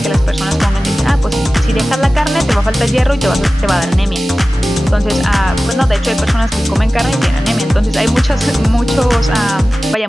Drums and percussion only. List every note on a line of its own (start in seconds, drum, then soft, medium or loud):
0.04 closed hi-hat medium
0.04 tambourine soft
0.04 shaker medium
0.14 kick loud
0.14 closed hi-hat soft
0.14 tambourine medium
0.14 shaker medium
0.28 tambourine soft
0.28 shaker soft
0.38 open hi-hat loud
0.38 ride medium
0.38 tambourine medium
0.51 closed hi-hat medium
0.51 tambourine soft
0.51 shaker medium
0.61 kick loud
0.61 clap loud
0.61 closed hi-hat medium
0.61 tambourine medium
0.61 shaker medium
0.75 tambourine soft
0.75 shaker soft
0.85 open hi-hat loud
0.85 ride medium
0.85 tambourine medium
0.98 closed hi-hat medium
0.98 tambourine soft
0.98 shaker medium
1.09 kick loud
1.09 closed hi-hat medium
1.09 tambourine medium
1.09 shaker medium
1.22 tambourine soft
1.22 shaker soft
1.32 open hi-hat loud
1.32 ride medium
1.32 tambourine medium
1.45 kick medium
1.45 closed hi-hat medium
1.45 tambourine soft
1.45 shaker medium
1.56 kick loud
1.56 clap loud
1.56 closed hi-hat medium
1.56 tambourine medium
1.56 shaker medium
1.69 tambourine soft
1.69 shaker soft
1.79 open hi-hat loud
1.79 ride medium
1.79 tambourine medium
1.93 closed hi-hat medium
1.93 tambourine soft
1.93 shaker medium
2.03 kick loud
2.03 closed hi-hat medium
2.03 tambourine medium
2.03 shaker medium
2.16 clap soft
2.16 tambourine soft
2.16 shaker soft
2.27 open hi-hat loud
2.27 ride medium
2.27 tambourine loud
2.40 closed hi-hat medium
2.40 tambourine soft
2.40 shaker medium
2.50 kick loud
2.50 clap loud
2.50 closed hi-hat medium
2.50 tambourine soft
2.50 shaker medium
2.64 tambourine soft
2.64 shaker soft
2.74 open hi-hat loud
2.74 ride medium
2.74 tambourine medium
2.87 closed hi-hat medium
2.87 tambourine soft
2.87 shaker medium
2.98 kick loud
2.98 closed hi-hat medium
2.98 tambourine medium
2.98 shaker medium
3.11 tambourine soft
3.11 shaker soft
3.21 open hi-hat loud
3.21 ride medium
3.21 tambourine medium
3.35 closed hi-hat medium
3.35 tambourine soft
3.35 shaker medium
3.45 kick loud
3.45 clap loud
3.45 closed hi-hat medium
3.45 tambourine medium
3.45 shaker medium
3.59 tambourine soft
3.59 shaker soft
3.69 open hi-hat loud
3.69 ride medium
3.69 tambourine medium
3.82 closed hi-hat medium
3.82 tambourine soft
3.82 shaker medium
3.92 kick loud
3.92 closed hi-hat medium
3.92 tambourine soft
3.92 shaker medium
4.06 tambourine soft
4.06 shaker soft
4.16 open hi-hat loud
4.16 ride medium
4.16 tambourine medium
4.29 closed hi-hat medium
4.29 tambourine soft
4.29 shaker medium
4.39 kick loud
4.39 clap loud
4.39 closed hi-hat medium
4.39 tambourine medium
4.39 shaker medium
4.52 tambourine soft
4.52 shaker soft
4.63 open hi-hat loud
4.63 ride medium
4.63 tambourine medium
4.76 closed hi-hat medium
4.76 tambourine soft
4.76 shaker medium
4.87 kick loud
4.87 closed hi-hat medium
4.87 tambourine medium
4.87 shaker medium
4.99 tambourine soft
4.99 shaker soft
5.10 open hi-hat loud
5.10 ride medium
5.10 tambourine loud
5.23 kick medium
5.23 closed hi-hat medium
5.23 tambourine soft
5.23 shaker medium
5.34 kick loud
5.34 clap loud
5.34 closed hi-hat medium
5.34 tambourine medium
5.34 shaker medium
5.47 tambourine soft
5.47 shaker soft
5.57 open hi-hat loud
5.57 ride medium
5.57 tambourine medium
5.71 closed hi-hat medium
5.71 tambourine soft
5.71 shaker medium
5.81 kick loud
5.81 closed hi-hat medium
5.81 tambourine medium
5.81 shaker medium
5.94 clap soft
5.94 tambourine soft
5.94 shaker soft
6.05 open hi-hat loud
6.05 ride medium
6.05 tambourine medium
6.18 closed hi-hat medium
6.18 tambourine soft
6.18 shaker medium
6.28 kick loud
6.28 clap loud
6.28 closed hi-hat medium
6.28 tambourine soft
6.28 shaker medium
6.42 tambourine soft
6.42 shaker soft
6.52 open hi-hat loud
6.52 ride medium
6.52 tambourine medium
6.65 closed hi-hat medium
6.65 tambourine soft
6.65 shaker medium
6.76 kick loud
6.76 closed hi-hat medium
6.76 tambourine medium
6.76 shaker medium
6.89 tambourine soft
6.89 shaker soft
6.99 open hi-hat loud
6.99 ride medium
6.99 tambourine medium
7.12 closed hi-hat medium
7.12 tambourine soft
7.12 shaker medium
7.23 kick loud
7.23 clap loud
7.23 closed hi-hat medium
7.23 tambourine medium
7.23 shaker medium
7.36 tambourine soft
7.36 shaker soft
7.46 open hi-hat loud
7.46 ride medium
7.46 tambourine loud
7.60 closed hi-hat medium
7.60 tambourine soft
7.60 shaker medium
7.70 kick loud
7.70 closed hi-hat medium
7.70 tambourine medium
7.70 shaker medium
7.83 tambourine soft
7.83 shaker soft
7.94 open hi-hat loud
7.94 ride medium
7.94 tambourine medium
8.07 closed hi-hat medium
8.07 tambourine soft
8.07 shaker medium
8.17 kick loud
8.17 clap loud
8.17 closed hi-hat medium
8.17 tambourine medium
8.17 shaker medium
8.31 tambourine soft
8.31 shaker soft
8.41 open hi-hat loud
8.41 ride medium
8.41 tambourine loud
8.54 closed hi-hat medium
8.54 tambourine soft
8.54 shaker medium
8.65 kick loud
8.65 closed hi-hat medium
8.65 tambourine medium
8.65 shaker medium
8.78 tambourine soft
8.78 shaker soft
8.88 open hi-hat loud
8.88 ride medium
8.88 tambourine medium
9.02 kick medium
9.02 closed hi-hat medium
9.02 tambourine soft
9.02 shaker medium
9.12 kick loud
9.12 clap loud
9.12 closed hi-hat medium
9.12 tambourine medium
9.12 shaker medium
9.25 tambourine soft
9.25 shaker soft
9.35 open hi-hat loud
9.35 ride medium
9.35 tambourine loud
9.49 closed hi-hat medium
9.49 tambourine soft
9.49 shaker medium
9.59 kick loud
9.59 closed hi-hat medium
9.59 tambourine medium
9.59 shaker medium
9.72 clap soft
9.72 tambourine soft
9.72 shaker soft
9.83 open hi-hat loud
9.83 ride medium
9.83 tambourine loud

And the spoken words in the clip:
que las personas comúnmente dicen, ah, pues si dejas la carne te va a faltar hierro y te, vas te va a dar anemia. Entonces, ah, bueno, de hecho hay personas que comen carne y tienen anemia. Entonces hay muchos, muchos, ah, vaya,